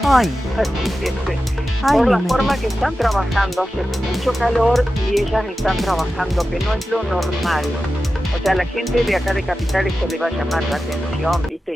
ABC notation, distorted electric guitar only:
X:1
M:4/4
L:1/16
Q:1/4=146
K:Am
V:1 name="Distorted electric guitar"
[A,EA] z6 [A,EA] z8 | [A,EA] z6 [A,EA] z8 | [A,EA] z6 [A,EA] z8 | [A,EA] z6 [A,EA] z8 |
[B,FB] z6 [B,FB] z8 | [B,FB] z6 [B,FB] z8 | [B,FB] z6 [B,FB] z8 |]